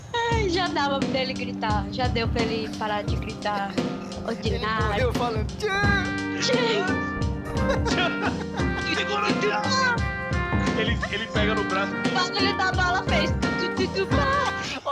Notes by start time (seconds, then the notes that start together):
0.30 D3 G3 A#3 D4 G4, kick, closed hi-hat
0.53 closed hi-hat
0.66 closed hi-hat
0.86 D3 G3 A#3 D4 G4
1.02 snare, closed hi-hat
1.36 closed hi-hat
1.69 kick, closed hi-hat
2.04 D3 G3 A#3 D4 G4, kick, closed hi-hat
2.25 kick
2.39 snare, closed hi-hat
2.73 closed hi-hat
3.07 F3 G3 C4 F4 G4, kick, closed hi-hat
3.29 closed hi-hat
3.42 closed hi-hat
3.76 F3 G3 C4 F4 G4, snare, closed hi-hat
4.12 closed hi-hat
4.45 kick, closed hi-hat
4.79 F3 G3 C4 F4 G4, kick, closed hi-hat
5.01 kick
5.15 snare, closed hi-hat
5.36 kick
5.49 closed hi-hat
5.82 G2 D3 G3 A#3 D4 G4 A#4 D5 A#5, kick, closed hi-hat
6.05 closed hi-hat
6.18 closed hi-hat
6.38 D3 G3 A#3 D4 G4 A#4
6.53 finger snap, snare, closed hi-hat
6.87 F2 D5, closed hi-hat
7.21 kick, closed hi-hat
7.55 G2 D3 G3 A#3 D4 G4 C5, kick, closed hi-hat
7.77 kick
7.91 A#4, finger snap, snare, closed hi-hat
8.25 E2, open hi-hat
8.59 F2 F3 G3 C4 F4 G4 C5 F5 C6, kick, closed hi-hat
8.81 closed hi-hat
8.94 closed hi-hat
9.15 F4
9.27 F3 G3 C4 F4 G4, finger snap, snare, closed hi-hat
9.61 G2 G4, closed hi-hat
9.97 G4, kick, closed hi-hat
10.31 F3 G3 C4 F4 G4, kick, closed hi-hat
10.53 G2, kick
10.67 finger snap, snare, closed hi-hat
10.88 kick
11.01 open hi-hat
11.34 G2 D3 G3 A#3 D4 G4 A#4 D5 A#5, kick, closed hi-hat
11.57 closed hi-hat
11.70 closed hi-hat
11.90 D3 G3 A#3 D4 G4 A#4
12.05 finger snap, snare, closed hi-hat
12.36 F2 D5, closed hi-hat
12.73 kick, closed hi-hat
13.07 G2 D3 G3 A#3 D4 G4 C5, kick, closed hi-hat
13.28 kick
13.42 A#4, finger snap, snare, closed hi-hat
13.77 E2, open hi-hat
14.11 F2 F3 G3 C4 F4 G4 C5 F5 C6, kick, closed hi-hat
14.33 closed hi-hat
14.46 closed hi-hat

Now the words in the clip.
Ai, já dava dele gritar. Já deu pra ele parar de gritar. Ele Ordinário. morreu falando tchan! Segura o ele, ele pega no braço O barulho da bala fez.